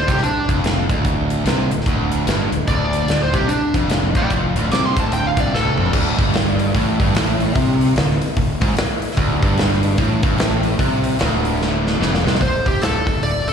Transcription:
Already playing: lead electric guitar C5
0.07 fingered electric bass C2, distorted electric guitar C3, lead electric guitar G4, kick, closed hi-hat
0.18 snare
0.22 lead electric guitar D4, muted fingered electric bass stroke, muted distorted electric guitar stroke, closed hi-hat
0.48 fingered electric bass F1, distorted electric guitar F2, kick, closed hi-hat
0.64 snare, closed hi-hat
0.89 fingered electric bass D1, distorted electric guitar D2, kick, closed hi-hat
1.05 kick, closed hi-hat
1.30 closed hi-hat
1.45 fingered electric bass C2, distorted electric guitar C3, snare, closed hi-hat
1.70 fingered electric bass D1, distorted electric guitar D2, closed hi-hat
1.81 snare
1.86 fingered electric bass D1, distorted electric guitar D2, kick, closed hi-hat
2.12 closed hi-hat
2.26 fingered electric bass G1, distorted electric guitar G2, snare, closed hi-hat
2.52 fingered electric bass D1, distorted electric guitar D2, closed hi-hat
2.67 fingered electric bass D1, distorted electric guitar D2, lead electric guitar D5, kick, closed hi-hat
2.93 closed hi-hat
3.07 fingered electric bass D1, distorted electric guitar D2, snare, closed hi-hat
3.23 lead electric guitar C5
3.34 fingered electric bass C2, distorted electric guitar C3, lead electric guitar G4, kick, closed hi-hat
3.48 lead electric guitar D4, muted fingered electric bass stroke, muted distorted electric guitar stroke, closed hi-hat
3.74 fingered electric bass F1, distorted electric guitar F2, kick, closed hi-hat
3.90 snare, closed hi-hat
4.15 fingered electric bass D1, distorted electric guitar D2, lead electric guitar D5 G5, kick, closed hi-hat
4.30 fingered electric bass F1, distorted electric guitar F2, kick, closed hi-hat
4.55 fingered electric bass D1, distorted electric guitar D2, closed hi-hat
4.71 fingered electric bass C2, distorted electric guitar C3, lead electric guitar D6, snare, closed hi-hat
4.86 lead electric guitar C6
4.96 fingered electric bass D1, distorted electric guitar D2, lead electric guitar A5, kick, closed hi-hat
5.12 lead electric guitar G5, closed hi-hat
5.27 lead electric guitar F5
5.37 fingered electric bass C2, distorted electric guitar C3, lead electric guitar D5, kick, closed hi-hat
5.52 fingered electric bass D1, distorted electric guitar D2, lead electric guitar A4, snare
5.65 high tom
5.77 fingered electric bass F1, distorted electric guitar F2, mid tom
5.86 floor tom
5.93 fingered electric bass D1, distorted electric guitar D2, kick, crash
6.18 fingered electric bass G1, distorted electric guitar G2, kick, open hi-hat
6.34 snare, open hi-hat
6.59 open hi-hat
6.75 fingered electric bass A1, distorted electric guitar A2, kick, open hi-hat
6.99 fingered electric bass G1, distorted electric guitar G2, kick, open hi-hat
7.14 fingered electric bass A1, distorted electric guitar A2, snare, open hi-hat
7.40 open hi-hat
7.55 fingered electric bass C2, distorted electric guitar C3, kick, open hi-hat
7.81 open hi-hat
7.96 fingered electric bass D1, distorted electric guitar D2, snare, open hi-hat
8.11 snare
8.22 open hi-hat
8.37 fingered electric bass D1, distorted electric guitar D2, kick, open hi-hat
8.61 fingered electric bass G#1, distorted electric guitar G#2, kick, open hi-hat
8.77 muted distorted electric guitar stroke, muted fingered electric bass stroke, snare, open hi-hat
9.02 open hi-hat
9.11 snare
9.17 fingered electric bass D1, distorted electric guitar D2, kick, open hi-hat
9.42 fingered electric bass G1, distorted electric guitar G2, kick, open hi-hat
9.58 snare, open hi-hat
9.73 snare
9.83 open hi-hat
9.98 fingered electric bass A1, distorted electric guitar A2, kick, open hi-hat
10.23 fingered electric bass G1, distorted electric guitar G2, kick, open hi-hat
10.38 fingered electric bass A1, distorted electric guitar A2, snare, open hi-hat
10.63 open hi-hat
10.79 fingered electric bass C2, distorted electric guitar C3, kick, open hi-hat
11.04 open hi-hat
11.19 fingered electric bass D1, distorted electric guitar D2, snare, open hi-hat
11.45 open hi-hat
11.62 snare
11.87 snare
12.00 fingered electric bass F1, distorted electric guitar F2, snare
12.15 snare
12.25 fingered electric bass C2, distorted electric guitar C3, snare
12.35 snare
12.41 fingered electric bass D1, lead electric guitar C5, kick, open hi-hat
12.66 fingered electric bass D1, lead electric guitar G4, kick, open hi-hat
12.81 fingered electric bass D1, lead electric guitar A4, snare, open hi-hat
13.07 fingered electric bass D1, kick, open hi-hat
13.22 fingered electric bass D1, lead electric guitar D5, open hi-hat
13.47 fingered electric bass D1, lead electric guitar A4, open hi-hat

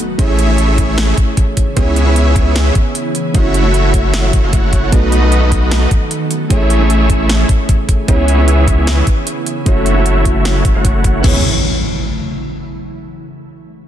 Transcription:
Already playing: impact
0.00 ambient pad C#3 E3 A3 E4 G#4
0.18 sub bass A1, felt piano A3 C#4 E4 G#4 C#5, supersaw synth A3 E4 G#4 C#5 E5, kick, closed hi-hat
0.39 closed hi-hat
0.47 felt piano A3 C#4 E4 G#4
0.51 felt piano C#5
0.58 closed hi-hat
0.78 kick, closed hi-hat
0.98 snare, closed hi-hat
1.18 kick, closed hi-hat
1.37 kick, closed hi-hat
1.57 kick, closed hi-hat
1.76 sub bass C#2, ambient pad E3 B3, felt piano B3 C#4 E4 G#4 C#5, supersaw synth B3 E4 G#4 C#5 E5, kick, closed hi-hat
1.96 closed hi-hat
2.05 felt piano B3 C#4 E4 G#4 C#5
2.16 closed hi-hat
2.36 kick, closed hi-hat
2.56 snare, closed hi-hat
2.75 kick, closed hi-hat
2.95 closed hi-hat
3.15 closed hi-hat
3.34 sub bass F#1, ambient pad F#3 A3 C#4 F#4, felt piano A3 C#4 E4 F#4 C#5, supersaw synth A3 E4 F#4 C#5 E5, kick, closed hi-hat
3.54 closed hi-hat
3.63 felt piano A3 C#4 E4 F#4
3.67 felt piano C#5
3.74 closed hi-hat
3.94 kick, closed hi-hat
4.14 snare, closed hi-hat
4.33 sub bass F#1, supersaw synth A3 E4 F#4 C#5 E5, kick, closed hi-hat
4.44 sub bass F#1, supersaw synth A3 E4 F#4 C#5 F#5
4.53 kick, closed hi-hat
4.73 kick, closed hi-hat
4.92 sub bass B1, ambient pad D#3 B3, felt piano A3 B3 D#4 F#4 B4, supersaw synth A3 D#4 F#4 B4 D#5, kick, closed hi-hat
5.12 closed hi-hat
5.21 felt piano A3 B3 D#4 F#4
5.25 felt piano B4
5.32 closed hi-hat
5.52 kick, closed hi-hat
5.71 snare, closed hi-hat
5.91 kick, closed hi-hat
6.11 closed hi-hat
6.31 ambient pad C#3 E3 E4 G#4, closed hi-hat
6.49 sub bass A1, felt piano A3 C#4 E4 G#4 C#5, supersaw synth A3 E4 G#4 C#5 E5, kick, closed hi-hat
6.70 closed hi-hat
6.79 felt piano A3 C#4 E4 G#4
6.83 felt piano C#5
6.90 closed hi-hat
7.10 kick, closed hi-hat
7.29 snare, closed hi-hat
7.49 kick, closed hi-hat
7.69 kick, closed hi-hat
7.89 kick, closed hi-hat
8.07 sub bass C#2, felt piano B3 C#4 E4 G#4 C#5, supersaw synth B3 E4 G#4 C#5 E5, ambient pad B3, kick, closed hi-hat
8.28 closed hi-hat
8.37 felt piano B3 C#4 E4 G#4
8.41 felt piano C#5
8.48 closed hi-hat
8.68 kick, closed hi-hat
8.87 snare, closed hi-hat
9.07 kick, closed hi-hat
9.27 closed hi-hat
9.47 closed hi-hat
9.65 sub bass F#1, ambient pad F#3 A3, felt piano A3 C#4 E4 F#4 C#5, supersaw synth A3 E4 F#4 C#5 E5, kick, closed hi-hat
9.86 closed hi-hat
9.94 felt piano A3 C#4 E4 F#4
10.06 closed hi-hat
10.25 kick, closed hi-hat
10.45 snare, closed hi-hat
10.65 sub bass F#1, supersaw synth A3 E4 F#4 C#5 E5, kick, closed hi-hat
10.75 sub bass F#1, supersaw synth A3 E4 F#4 C#5 F#5
10.85 kick, closed hi-hat
11.04 kick, closed hi-hat
11.21 sub bass C#2, felt piano B3 C#4 E4, supersaw synth B3 E4 G#4 C#5 E5, kick, crash, impact
11.26 felt piano G#4 C#5

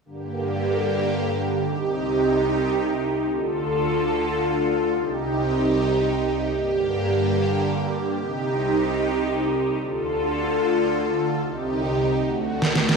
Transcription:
0.05 supersaw synth G2 D3 A#3 G4
1.67 supersaw synth C2 C3 D#4 G4
3.30 supersaw synth D2 D3 F4 A4
4.92 supersaw synth C2 C3 D#4 G4
6.54 supersaw synth G2 D3 A#3 G4
8.16 supersaw synth C2 C3 D#4 G4
9.78 supersaw synth D2 D3 F4 A4
11.40 supersaw synth C2 C3 D#4 G4
12.21 supersaw synth D2 D3 A3 F#4
12.62 snare
12.76 snare
12.89 snare

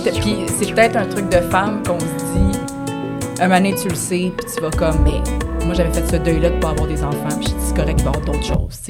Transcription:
Already playing: ambient pad B2 E3 G3 B3 E4
0.03 duduk F#4
0.12 duduk E4, nylon-string guitar A4, shaker
0.29 synth stab B3 E4 G4 B4 C#5
0.48 nylon-string guitar B3, closed hi-hat, frame drum, shaker
0.57 duduk G4
0.63 duduk F#4, closed hi-hat, shaker
0.82 shaker
0.97 synth stab B3 E4 G4 B4 C#5, nylon-string guitar C#4
1.16 duduk E4, shaker
1.32 nylon-string guitar B3, closed hi-hat, shaker
1.51 frame drum, shaker
1.65 nylon-string guitar A3, synth stab B3 E4 G4 B4 C#5, duduk D4
1.85 closed hi-hat, frame drum, shaker
2.00 ambient pad A3, nylon-string guitar B3, duduk C#4, closed hi-hat, shaker
2.19 closed hi-hat, shaker
2.33 synth stab B3 E4 G4 B4 C#5
2.53 nylon-string guitar B3, closed hi-hat, shaker
2.68 closed hi-hat, shaker
2.87 nylon-string guitar A4, closed hi-hat, shaker
3.01 synth stab B3 E4 G4 B4 C#5
3.21 nylon-string guitar B3, closed hi-hat, frame drum, shaker
3.36 closed hi-hat, shaker
3.56 shaker
3.72 nylon-string guitar B4
3.90 closed hi-hat, frame drum, shaker
4.39 cross-stick
4.57 cross-stick
4.72 analog synth bass B1, ambient pad D3 A3 B3 F#5, nylon-string guitar B3, duduk D4, kick, closed hi-hat, shaker
4.91 shaker
5.06 synth stab D4 F#4 A4 C#5
5.26 nylon-string guitar B3, closed hi-hat, shaker
5.41 duduk E4, kick, cross-stick, closed hi-hat, shaker
5.60 nylon-string guitar A4, shaker
5.74 analog synth bass B1, synth stab D4 F#4 A4 C#5
5.94 nylon-string guitar B3, closed hi-hat, shaker
6.09 duduk F#4, kick, closed hi-hat, shaker
6.28 shaker
6.42 synth stab D4 F#4 A4 C#5, nylon-string guitar D4
6.62 cross-stick, shaker
6.77 nylon-string guitar B3, kick, closed hi-hat, shaker
6.96 shaker
7.10 nylon-string guitar A3, synth stab D4 F#4 A4 C#5, duduk D4
7.30 closed hi-hat, shaker
7.46 analog synth bass B1, nylon-string guitar B3, kick, closed hi-hat, shaker
7.65 shaker
7.79 synth stab D4 F#4 A4 C#5
7.99 nylon-string guitar B3, closed hi-hat, shaker
8.14 kick, cross-stick, closed hi-hat, shaker
8.33 nylon-string guitar A4, shaker
8.47 analog synth bass B1, synth stab D4 F#4 A4 C#5

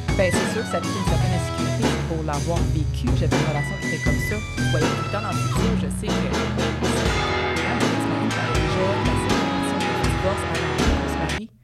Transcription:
0.08 overdriven electric guitar A2 E3, lead electric guitar C#6, muted picked electric bass stroke, kick, open hi-hat
0.21 lead electric guitar B5
0.33 picked electric bass F#2, overdriven electric guitar A2 F#3, lead electric guitar A5, snare, open hi-hat
0.46 lead electric guitar G#5
0.59 lead electric guitar F#5
0.71 lead electric guitar E5
0.83 overdriven electric guitar A2 E3, lead electric guitar C#5, open hi-hat
0.96 lead electric guitar B4
1.07 picked electric bass E2, overdriven electric guitar E2 B2, lead electric guitar G#4, kick, open hi-hat
1.21 lead electric guitar F#4
1.33 lead electric guitar E4
1.58 overdriven electric guitar E2 B2, open hi-hat
1.82 picked electric bass D2, overdriven electric guitar E2 C#3, snare, open hi-hat
2.33 overdriven electric guitar E2 B2, open hi-hat
2.56 picked electric bass C#2, overdriven electric guitar E2 B2, kick, open hi-hat
3.07 overdriven electric guitar E2 B2, kick, open hi-hat
3.31 picked electric bass B1, overdriven electric guitar E2 C#3, lead electric guitar D6, snare, open hi-hat
3.56 lead electric guitar B5
3.82 overdriven electric guitar E2 B2, muted picked electric bass stroke, open hi-hat
4.06 picked electric bass E1, overdriven electric guitar E2 B2, kick, open hi-hat
4.32 lead electric guitar D6
4.57 overdriven electric guitar E2 B2, lead electric guitar G5, open hi-hat
4.81 picked electric bass G#1, overdriven electric guitar E2 C#3, lead electric guitar E5, snare, open hi-hat
5.06 lead electric guitar E5
5.32 overdriven electric guitar E2 B2, open hi-hat
5.55 picked electric bass B1, overdriven electric guitar B2 F#3, kick, snare
6.07 overdriven electric guitar B2 F#3, snare
6.30 picked electric bass D#2, overdriven electric guitar B2 G#3, snare
6.57 snare
6.81 overdriven electric guitar B2 F#3, snare
6.95 snare
7.05 picked electric bass E2, overdriven electric guitar E2 B2, kick, crash
7.56 overdriven electric guitar E2 B2, ride
7.80 overdriven electric guitar E2 C#3, picked electric bass A2, snare, ride
8.30 overdriven electric guitar E2 B2, lead electric guitar G5, ride
8.43 lead electric guitar E5
8.54 overdriven electric guitar E2 B2, picked electric bass G#2, lead electric guitar G5, kick, ride
8.68 lead electric guitar D5
8.80 lead electric guitar B4
8.92 lead electric guitar G4
9.04 overdriven electric guitar E2 B2, lead electric guitar B4, kick, ride
9.28 overdriven electric guitar E2 C#3, picked electric bass F#2, lead electric guitar G#4, snare, ride
9.80 overdriven electric guitar E2 B2, ride
10.04 overdriven electric guitar E2 B2, picked electric bass E2, kick, ride
10.54 overdriven electric guitar E2 B2, ride
10.78 picked electric bass D2, overdriven electric guitar E2 C#3, snare, ride
11.29 overdriven electric guitar E2 B2, ride

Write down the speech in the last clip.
Ben, c'est sûr que ça te crée une certaine insécurité. Pour l'avoir vécu, j'avais une relation qui était comme ça, qui voyait tout le temps dans le futur. Je sais que. Puis ça, tu es au courant, mon ex-mari me parlait déjà de la séparation puis du divorce avant même qu'on se marie.